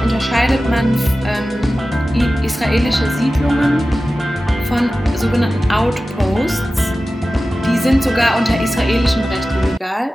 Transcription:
Already playing: fingered electric bass C2, string section C3 G3 B4 E5, tine electric piano G3 B3 C4 D4 E4 B4, clean electric guitar G4 B4 E5
0.08 closed hi-hat
0.20 clean electric guitar G4 B4 E5, closed hi-hat
0.35 fingered electric bass C2, clean electric guitar G4 B4 E5, closed hi-hat
0.48 tine electric piano G3 B3 C4 D4 G4, muted clean electric guitar stroke, kick, snare, high conga
0.64 fingered electric bass C2, clean electric guitar G4 B4 E5, closed hi-hat
0.76 fingered electric bass C3, muted clean electric guitar stroke, closed hi-hat, low conga
0.93 muted clean electric guitar stroke, closed hi-hat
1.05 fingered electric bass C2, muted clean electric guitar stroke, kick, closed hi-hat, muted conga
1.21 muted clean electric guitar stroke, closed hi-hat
1.35 closed hi-hat, muted conga
1.50 muted clean electric guitar stroke, closed hi-hat
1.62 fingered electric bass C3, muted clean electric guitar stroke, kick, snare, high conga
1.78 clean electric guitar G4 B4 E5, closed hi-hat, high conga
1.91 fingered electric bass D2, string section D3 F3 A3 C4, tine electric piano F3 A3 C4 D4 E4, clean electric guitar A4 C5 F5, closed hi-hat
2.07 fingered electric bass C#2, muted clean electric guitar stroke, closed hi-hat
2.20 fingered electric bass D2, clean electric guitar A4 C5 F5, kick, closed hi-hat, muted conga
2.36 muted clean electric guitar stroke, closed hi-hat
2.48 muted clean electric guitar stroke, closed hi-hat
2.64 fingered electric bass D2, clean electric guitar A4 C5 F5, closed hi-hat
2.76 tine electric piano F3 A3 C4 D4 D#4, muted clean electric guitar stroke, kick, snare, high conga
2.85 tine electric piano E4
2.93 fingered electric bass D2, clean electric guitar A4 C5 F5, closed hi-hat
3.04 fingered electric bass D3, clean electric guitar A4 C5 F5, closed hi-hat
3.21 muted clean electric guitar stroke, closed hi-hat
3.33 fingered electric bass D2, muted clean electric guitar stroke, kick, closed hi-hat, muted conga
3.49 clean electric guitar A4 C5 F5, closed hi-hat
3.61 fingered electric bass C3, clean electric guitar A4 C5 F5, closed hi-hat, muted conga, low conga
3.78 fingered electric bass D2, muted clean electric guitar stroke, closed hi-hat
3.92 kick, snare, high conga
4.07 fingered electric bass D3, muted clean electric guitar stroke, closed hi-hat, high conga
4.18 clean electric guitar A4 C5 F5, closed hi-hat
4.35 fingered electric bass F#1, muted clean electric guitar stroke, closed hi-hat
4.47 fingered electric bass G1, string section D3 G3 B3, tine electric piano G3 A3 B3 D4 F4, clean electric guitar G4 B4 F5, kick, closed hi-hat, muted conga
4.65 closed hi-hat
4.76 clean electric guitar G4 B4 F5, closed hi-hat
4.91 fingered electric bass G1, clean electric guitar G4 B4 F5, closed hi-hat
5.05 tine electric piano G3 A3 B3 D4 E4, muted clean electric guitar stroke, kick, snare, high conga
5.13 tine electric piano F4
5.20 fingered electric bass G1, clean electric guitar G4 B4 F5, closed hi-hat
5.32 fingered electric bass G2, muted clean electric guitar stroke, closed hi-hat, low conga
5.48 muted clean electric guitar stroke, closed hi-hat
5.61 fingered electric bass G1, muted clean electric guitar stroke, kick, closed hi-hat, muted conga
5.78 muted clean electric guitar stroke, closed hi-hat
5.92 closed hi-hat, muted conga
6.05 muted clean electric guitar stroke, closed hi-hat
6.18 fingered electric bass G2, muted clean electric guitar stroke, kick, snare, high conga
6.35 clean electric guitar G4 B4 F5, closed hi-hat, high conga
6.48 fingered electric bass A1, clean electric guitar G4 B4 F5, closed hi-hat
6.65 fingered electric bass E1, muted clean electric guitar stroke, closed hi-hat
6.77 fingered electric bass F2, string section C3 F3 A3 E5, tine electric piano G3 A3 C4 E4 F4, clean electric guitar A4 C5 E5, kick, closed hi-hat, muted conga
6.94 muted clean electric guitar stroke, closed hi-hat
7.07 muted clean electric guitar stroke, closed hi-hat
7.22 fingered electric bass F2, clean electric guitar A4 C5 E5, closed hi-hat
7.33 tine electric piano G3 A3 C4 E4 F4, muted clean electric guitar stroke, kick, snare, high conga
7.51 fingered electric bass F2, clean electric guitar A4 C5 E5, closed hi-hat
7.62 fingered electric bass F3, clean electric guitar A4 C5 E5, closed hi-hat
7.80 muted clean electric guitar stroke, snare, closed hi-hat
7.91 fingered electric bass F2, muted clean electric guitar stroke, kick, closed hi-hat, muted conga
8.07 clean electric guitar A4 C5 E5, closed hi-hat
8.20 clean electric guitar A4 C5 E5, closed hi-hat, muted conga, low conga
8.36 muted clean electric guitar stroke, closed hi-hat
8.49 fingered electric bass F3, kick, snare, high conga
8.63 muted clean electric guitar stroke, closed hi-hat, high conga
8.76 fingered electric bass C2, tine electric piano G3 B3 C4 D4 E4, string section G3 B4, clean electric guitar G4 B4 E5, closed hi-hat
8.92 fingered electric bass B1, muted clean electric guitar stroke, closed hi-hat
9.05 fingered electric bass C2, clean electric guitar G4 B4 E5, kick, closed hi-hat, muted conga
9.23 closed hi-hat
9.33 clean electric guitar G4 B4 E5, closed hi-hat
9.50 fingered electric bass C2, clean electric guitar G4 B4 E5, closed hi-hat
9.61 tine electric piano G3 B3 C4 D4 E4, kick, snare, high conga

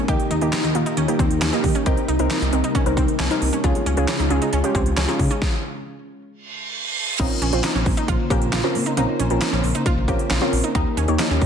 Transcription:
Already playing: string machine D#4
0.08 analog synth bass D#2, string machine D#3 G4 A#4, synth pluck A#3 D#4 G4, synth arpeggio sound G4, kick, closed hi-hat
0.20 closed hi-hat
0.31 analog synth bass D#2, synth arpeggio sound D#4, closed hi-hat
0.41 analog synth bass D#2, synth pluck A#3 D#4 G4, closed hi-hat
0.53 synth arpeggio sound D#4, snare, clap, closed hi-hat
0.64 analog synth bass D#2, synth arpeggio sound D#4, closed hi-hat
0.75 analog synth bass D#2, synth pluck A#3 D#4 F4, closed hi-hat
0.86 synth arpeggio sound D#4, closed hi-hat
0.97 analog synth bass D#2, synth arpeggio sound C#4, closed hi-hat
1.08 synth pluck A#3 D#4 G4, closed hi-hat
1.19 analog synth bass D#2, synth arpeggio sound C4, kick, closed hi-hat
1.31 analog synth bass D#2, closed hi-hat
1.42 analog synth bass D#2, synth arpeggio sound C#4, snare, clap, closed hi-hat
1.53 synth pluck A#3 D#4 G4, synth arpeggio sound D#4, closed hi-hat
1.64 analog synth bass D#3, kick, open hi-hat
1.75 synth arpeggio sound C#4, closed hi-hat
1.86 analog synth bass C2, string machine C3 G3 A#3, synth pluck C4 D#4 A#4, synth arpeggio sound G4, kick, closed hi-hat
1.97 closed hi-hat
2.08 analog synth bass C2, synth arpeggio sound D#4, closed hi-hat
2.19 analog synth bass C2, synth pluck C4 D#4 A#4, closed hi-hat
2.31 synth arpeggio sound D#4, snare, clap, closed hi-hat
2.42 analog synth bass C2, synth arpeggio sound D#4, closed hi-hat
2.53 analog synth bass C2, synth pluck C4 D#4 A#4, closed hi-hat
2.64 synth arpeggio sound D#4, closed hi-hat
2.75 synth arpeggio sound C#4, kick, closed hi-hat
2.86 analog synth bass C2, synth pluck C4 D#4 A#4, closed hi-hat
2.97 analog synth bass C2, synth arpeggio sound C4, kick, closed hi-hat
3.08 closed hi-hat
3.19 analog synth bass C2, synth arpeggio sound C#4, snare, clap, closed hi-hat
3.31 synth pluck C4 D#4 A#4, synth arpeggio sound D#4, closed hi-hat
3.42 analog synth bass C2, open hi-hat
3.53 synth arpeggio sound C#4, closed hi-hat
3.64 analog synth bass C#2, string machine C#3 G#3 C#4 F4, synth pluck C#4 F4 G#4, synth arpeggio sound F4, kick, closed hi-hat
3.75 closed hi-hat
3.86 analog synth bass C#2, synth arpeggio sound C#4, closed hi-hat
3.97 analog synth bass C#2, synth pluck C#4 F4 G#4, closed hi-hat
4.08 synth arpeggio sound C#4, snare, clap, closed hi-hat
4.20 analog synth bass C#2, synth arpeggio sound D#4, closed hi-hat
4.30 analog synth bass C#2, synth pluck C#4 F4 G#4, closed hi-hat
4.42 synth arpeggio sound D#4, closed hi-hat
4.53 analog synth bass C#2, synth arpeggio sound C#4, closed hi-hat
4.64 synth pluck C#4 F4 G4, closed hi-hat
4.75 analog synth bass C#2, synth arpeggio sound C4, kick, closed hi-hat
4.86 analog synth bass C#2, closed hi-hat
4.97 analog synth bass C#2, synth arpeggio sound C#4, snare, clap, closed hi-hat
5.08 synth pluck C#4 F4 G#4, synth arpeggio sound D#4, closed hi-hat
5.19 analog synth bass C#3, kick, open hi-hat
5.31 synth arpeggio sound C#4, closed hi-hat
5.42 kick, snare
6.31 reverse cymbal
7.19 analog synth bass A#1, string machine C#3 A#3 C5, synth pluck C4 C#4 F4 A#4, synth arpeggio sound D#4, kick, closed hi-hat, crash
7.42 analog synth bass A#1, synth arpeggio sound C#4, closed hi-hat
7.53 analog synth bass A#1, synth pluck C4 C#4 F4 C5, closed hi-hat
7.64 synth arpeggio sound D#4, snare, clap, closed hi-hat
7.75 analog synth bass A#1, synth arpeggio sound C#4
7.86 analog synth bass A#1, kick, open hi-hat
7.97 synth arpeggio sound D#4, closed hi-hat
8.08 analog synth bass A#1, synth arpeggio sound F4, kick, closed hi-hat
8.30 analog synth bass A#1, synth pluck C4 C#4 F4 A#4, synth arpeggio sound G4, kick, closed hi-hat
8.42 analog synth bass A#1, closed hi-hat
8.53 analog synth bass A#1, synth arpeggio sound F4, snare, clap, closed hi-hat
8.64 synth pluck C4 C#4 F4 A#4, synth arpeggio sound F4
8.75 analog synth bass A#2, open hi-hat
8.86 synth arpeggio sound D#4, closed hi-hat
8.97 analog synth bass A#1, synth pluck C4 C#4 F4 A#4, synth arpeggio sound D#4, closed hi-hat
9.19 analog synth bass A#1, synth arpeggio sound C#4, closed hi-hat
9.30 analog synth bass A#1, synth pluck C4 C#4 F4 A#4, closed hi-hat
9.41 synth arpeggio sound D#4, snare, clap, closed hi-hat
9.53 analog synth bass A#1, synth arpeggio sound C#4
9.64 analog synth bass A#1, open hi-hat
9.75 synth arpeggio sound D#4, closed hi-hat
9.86 synth arpeggio sound F4, kick, closed hi-hat
9.97 analog synth bass A#1
10.08 analog synth bass A#1, synth pluck C4 C#4 F4 A#4, synth arpeggio sound G4, kick, closed hi-hat
10.19 closed hi-hat
10.30 analog synth bass A#1, synth arpeggio sound F4, snare, clap, closed hi-hat
10.42 synth pluck C4 C#4 F4 A#4, synth arpeggio sound F4
10.53 analog synth bass A#1, open hi-hat
10.64 synth arpeggio sound D#4, closed hi-hat
10.75 analog synth bass D#2, string machine D#3 D#4 G4 A#4, synth pluck A#3 D#4 G4 A#4, synth arpeggio sound D#4, kick, closed hi-hat
10.97 analog synth bass D#2, synth arpeggio sound C#4, closed hi-hat
11.08 analog synth bass D#2, synth pluck A#3 D#4 G4 C#5, closed hi-hat
11.19 synth arpeggio sound D#4, snare, clap, closed hi-hat
11.31 analog synth bass D#2, synth arpeggio sound C#4
11.41 analog synth bass D#2, kick, open hi-hat

